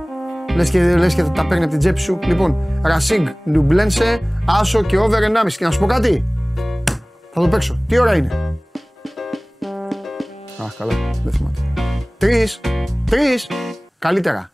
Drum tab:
CC |------------------------------------------------|------------------------------------------------|------------------------------------------------|x-----------------------------------------------|
HH |------------------------------------------------|------------------------------------------------|------------------------------------------------|---x--x--x--x--x--o--x--x--x--x--x--x--x--o--x--|
SD |------------------------------------------------|------------------------------------------------|------------------------o---o---o---o---o---o---|------------r-----------------------r-----------|
BD |------------------------------------------------|------------------------------------------------|------------------------------------------------|------------o-----------------------o-----------|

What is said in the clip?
Λες και, λες και θα τα παίρνει από την τσέπη σου. Λοιπόν, Ρασίγκ, Νουμπλένσε, Άσο και over 1,5. Και να σου πω κάτι. Θα το παίξω. Τι ώρα είναι; Α, καλά. Δεν θυμάται. Τρεις. Τρεις. Καλύτερα.